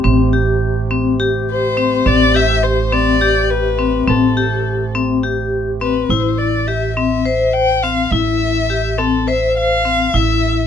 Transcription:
Already playing: C3 A3 G4
0.04 A1 C4
0.33 G4
0.91 C4
1.20 G4
1.50 C5
1.77 C4
2.06 A1 C4 D5
2.35 G4 E5
2.63 C5
2.93 C4 D5
3.21 G4
3.50 B4
3.79 C4
4.07 A1 C4 A4
4.37 G4
4.95 C4
5.23 G4
5.81 C4 B4
6.09 A1 E4 C5
6.38 D5
6.67 G4 E5
6.96 C4 E5
7.25 C5
7.53 G5
7.82 C4 F5
8.10 A1 E4 E5
8.70 G4
8.98 C4 A4
9.27 C5 E5
9.57 F5
9.85 C4
10.14 A1 E4 E5

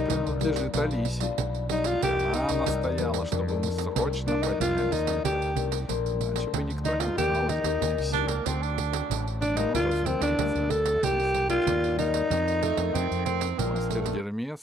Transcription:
Already playing: G3 A#3 D#4
0.09 C2 G2, pandeiro
0.27 C2, pandeiro
0.41 G3 A#3 D#4, pandeiro
0.56 pandeiro
0.74 B1 B2 G3 D4 F4, pandeiro
0.91 pandeiro
1.05 pandeiro
1.20 G3 D4 F4, pandeiro
1.38 B1 B2, pandeiro
1.55 pandeiro
1.69 G3 D4 D#4 F4, pandeiro
1.84 F4, pandeiro
2.02 C2 C3 G3 A#3 D#4 G4, pandeiro
2.19 pandeiro
2.34 D#4, pandeiro
2.49 C2 G3 A#3 D#4, pandeiro
2.66 C2 G2, pandeiro
2.83 E2, pandeiro
2.98 G3 A#3 D#4, pandeiro
3.14 pandeiro
3.31 F2 D#3 A3 D4, pandeiro
3.48 D#3 A3 D4, pandeiro
3.63 pandeiro
3.78 pandeiro
3.96 C2 C3 D#3 A3 D4, pandeiro
4.13 pandeiro
4.26 D#3 A3 D4, pandeiro
4.43 D#4, pandeiro
4.60 C2 F2 F4, pandeiro
4.76 D#3 A3 D4, pandeiro
4.91 D#2 D#4, pandeiro
5.07 pandeiro
5.23 D2 C3 D#3 A3 D4 G4, pandeiro
5.42 pandeiro
5.55 C2 D#3 A3 D4, pandeiro
5.72 pandeiro
5.88 A#1 A#3 D4 A4 C5, pandeiro
6.06 pandeiro
6.21 pandeiro
6.35 D4 A4 C5, pandeiro
6.53 D2 F3, pandeiro
6.70 pandeiro
6.84 D4 D#4 A4 C5, pandeiro
7.00 F4, pandeiro
7.17 D#2 D#3 A#3 D4 G4, pandeiro
7.35 pandeiro
7.49 D#4, pandeiro
7.64 D#2 A#3 G4, pandeiro
7.81 D#2 A#2, pandeiro
7.98 C#2, pandeiro
8.12 A#3 D4 G4, pandeiro
8.28 A#3, pandeiro
8.45 D2 D3 A3 C4 F#4, pandeiro
8.62 D4, pandeiro
8.78 pandeiro
8.92 A3 C4 F#4, pandeiro
9.10 A1 A2, pandeiro
9.28 pandeiro
9.41 D4, pandeiro
9.56 G3 A#3 D#4 F4, pandeiro
9.74 D2 D3 F4, pandeiro
9.91 pandeiro
10.05 G3 A#3 C4 F4, pandeiro
10.21 D2 D4, pandeiro
10.38 D2 D3 G3 A#3 F4, pandeiro
10.55 D2, pandeiro
10.70 A4, pandeiro
10.86 pandeiro
11.03 C2 C3 G3 A#3 D#4 G4, pandeiro
11.20 pandeiro
11.34 pandeiro
11.49 G3 A#3 D#4 F4, pandeiro
11.66 D#2 G2, pandeiro
11.84 pandeiro
11.98 G3 A#3 D#4, pandeiro
12.14 pandeiro
12.30 F2 D#3 A3 C4, pandeiro
12.48 pandeiro
12.62 A3, pandeiro
12.77 F2 D#3 A3 C4, pandeiro
12.94 F2 C3 C4, pandeiro
13.11 F2, pandeiro
13.25 D#3 A3 C4, pandeiro
13.41 pandeiro
13.58 A#1 A#2 F3 A#3 D4, pandeiro
13.76 pandeiro
13.89 A3, pandeiro
14.04 F3 A3 D4, pandeiro

